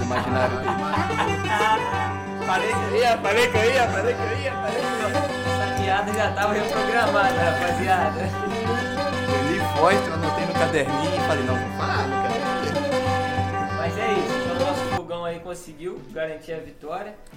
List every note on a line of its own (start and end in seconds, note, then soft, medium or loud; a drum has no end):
0.00 1.26 G2 medium
0.00 1.75 D3 medium
0.00 0.26 G3 medium
0.00 0.11 F#4 medium
0.00 0.13 G4 soft
0.26 0.76 G3 medium
0.26 0.45 G4 soft
0.31 tabla na medium
0.31 tabla ge medium
0.46 0.62 G4 soft
0.46 tabla ge medium
0.63 0.78 G4 soft
0.63 tabla na medium
0.76 2.26 G3 medium
0.76 0.96 D4 medium
0.95 1.09 F#4 medium
0.95 tabla na medium
0.95 tabla ge medium
1.10 1.26 A4 medium
1.10 tabla te medium
1.26 3.26 G2 medium
1.26 1.43 G4 medium
1.26 tabla tin medium
1.26 tabla ge medium
1.44 1.59 F#4 medium
1.60 1.77 A4 loud
1.60 tabla te medium
1.75 3.54 D3 medium
1.75 1.93 B4 loud
1.75 tabla te medium
1.92 2.08 F#4 medium
1.92 tabla na medium
1.92 tabla ge medium
2.10 2.25 G4 soft
2.26 2.75 G3 medium
2.26 2.41 G4 soft
2.40 2.58 A4 medium
2.40 tabla te medium
2.57 2.75 B4 loud
2.57 tabla te medium
2.73 4.04 G3 medium
2.73 2.90 F#4 medium
2.73 tabla na medium
2.73 tabla ge medium
3.22 3.40 A4 medium
3.22 tabla te medium
3.27 5.02 G2 medium
3.38 3.55 B4 medium
3.38 tabla te medium
3.54 5.52 D3 medium
3.54 4.00 F#4 medium
3.54 3.69 G4 soft
3.54 tabla tin medium
3.54 tabla ge medium
3.70 3.85 G4 soft
3.86 4.01 G4 soft
3.86 tabla tin medium
3.86 tabla ge medium
4.04 4.54 G3 medium
4.04 4.18 G4 soft
4.18 4.34 G4 soft
4.18 tabla na medium
4.18 tabla ge medium
4.34 tabla ge medium
4.50 6.02 G3 medium
4.50 4.66 G4 soft
4.50 tabla na medium
4.68 4.77 A3 medium
4.78 4.82 C#4 medium
4.82 5.14 B3 medium
4.82 tabla na medium
5.01 6.98 G2 medium
5.01 5.15 G4 soft
5.14 5.28 C#4 loud
5.14 tabla na medium
5.14 tabla ge medium
5.29 5.44 B3 medium
5.29 tabla te medium
5.45 5.91 B3 medium
5.45 tabla tin medium
5.45 tabla ge medium
5.53 7.48 D3 medium
5.63 5.77 G4 soft
5.77 5.93 G4 soft
5.77 tabla tin medium
5.77 tabla ge medium
5.95 6.10 G4 soft
6.02 6.50 G3 medium
6.09 6.26 G4 soft
6.09 tabla na medium
6.09 tabla ge medium
6.26 tabla ge medium
6.41 6.58 G4 soft
6.41 tabla te medium
6.50 7.96 G3 medium
6.57 6.69 A3 medium
6.57 tabla te medium
6.70 6.75 C#4 medium
6.70 tabla na medium
6.76 7.06 B3 medium
6.99 8.94 G2 medium
7.06 7.23 C#4 loud
7.06 tabla te medium
7.14 tabla te medium
7.22 7.39 B3 medium
7.22 tabla ke medium
7.29 tabla te medium
7.37 7.84 B3 medium
7.37 tabla tin loud
7.37 tabla ge medium
7.48 9.42 D3 medium
7.55 7.69 G4 soft
7.69 tabla tin medium
7.69 tabla ge medium
7.88 8.02 G4 soft
7.96 8.46 G3 medium
8.01 tabla na medium
8.01 tabla ge medium
8.17 tabla te medium
8.24 tabla ge soft
8.33 8.49 G4 soft
8.33 tabla na medium
8.46 9.90 G3 medium
8.50 8.66 A3 medium
8.65 8.97 B3 medium
8.65 tabla na medium
8.65 tabla ge medium
8.81 8.96 G4 soft
8.81 tabla te medium
8.94 10.87 G2 medium
8.94 9.12 C#4 loud
8.94 tabla na medium
8.94 tabla ge medium
9.12 9.27 B3 medium
9.12 tabla te medium
9.28 9.61 B3 loud
9.28 tabla tin loud
9.28 tabla ge loud
9.42 11.15 D3 medium
9.42 9.59 G4 soft
9.60 9.76 D4 medium
9.60 tabla tin medium
9.60 tabla ge medium
9.75 9.91 C#4 medium
9.75 tabla na medium
9.83 tabla ke medium
9.90 10.39 G3 medium
9.90 10.06 B3 medium
9.90 tabla na medium
9.90 tabla ge medium
10.07 10.23 G4 soft
10.07 tabla te medium
10.16 tabla ge medium
10.23 10.39 D4 loud
10.23 tabla na medium
10.39 11.66 G3 medium
10.39 10.55 C#4 medium
10.55 10.70 B3 medium
10.55 tabla na medium
10.55 tabla ge medium
10.70 tabla te medium
10.86 12.62 G2 medium
10.86 11.04 D4 medium
10.86 tabla na medium
10.86 tabla ge medium
11.02 11.18 C#4 medium
11.02 tabla te medium
11.16 13.11 D3 medium
11.16 11.62 B3 medium
11.16 11.33 G4 soft
11.16 tabla tin loud
11.16 tabla ge loud
11.35 11.48 G4 soft
11.48 11.64 G4 soft
11.48 tabla tin medium
11.48 tabla ge medium
11.65 12.14 G3 medium
11.65 11.80 G4 soft
11.80 11.96 G4 soft
11.80 tabla na medium
11.80 tabla ge medium
11.96 12.11 G4 soft
11.96 tabla ge medium
12.11 13.59 G3 medium
12.11 12.27 G4 soft
12.11 tabla na medium
12.29 12.38 A3 medium
12.38 12.44 C#4 medium
12.43 12.74 B3 medium
12.43 tabla na loud
12.62 14.54 G2 medium
12.73 12.91 C#4 loud
12.73 tabla te medium
12.82 tabla te medium
12.90 13.05 B3 loud
12.90 tabla ke medium
12.98 tabla te medium
13.06 13.50 B3 medium
13.06 tabla tin loud
13.06 tabla ge loud
13.11 14.98 D3 medium
13.22 13.36 G4 soft
13.37 13.51 G4 soft
13.37 tabla tin medium
13.37 tabla ge medium
13.52 13.67 G4 soft
13.52 tabla na medium
13.59 14.07 G3 medium
13.59 tabla ke medium
13.69 13.83 G4 soft
13.69 tabla na medium
13.69 tabla ge medium
13.85 13.98 G4 soft
13.85 tabla ge medium
13.99 14.14 G4 soft
13.99 tabla na medium
14.07 14.98 G3 medium
14.15 14.28 A3 medium
14.29 14.59 B3 medium
14.29 tabla te medium
14.38 tabla te medium
14.46 14.61 G4 soft
14.46 tabla ke medium
14.54 14.98 G2 medium
14.54 tabla te medium
14.59 14.75 C#4 loud
14.59 tabla te medium
14.70 tabla te medium
14.75 14.89 B3 medium
14.75 tabla ke medium
14.85 tabla te medium
14.90 14.98 B3 medium
14.90 tabla tin loud
14.90 tabla ge loud